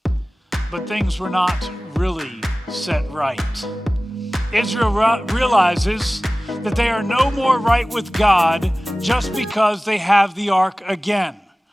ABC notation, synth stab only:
X:1
M:4/4
L:1/16
Q:"Swing 16ths" 1/4=126
K:F#mix
V:1 name="Synth stab"
z6 [G,B,DB]4 [G,B,DB] z2 [G,B,DB]2 z | z6 [G,B,DB]2 [G,B,Dc]2 z4 [G,B,DB]2- | [G,B,DB]6 [G,B,DB]4 [G,B,DB] z2 [G,B,DB]2 z | z6 [G,B,DB]2 [G,B,Dc]2 [G,B,DB] [G,B,DB] G, z [F,CDA]2- |
[F,CDA]6 [F,CDA]4 [F,CDA] z2 [F,CDA]2 z |]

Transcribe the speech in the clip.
but things were not really set right. Israel realizes that they are no more right with God just because they have the ark again.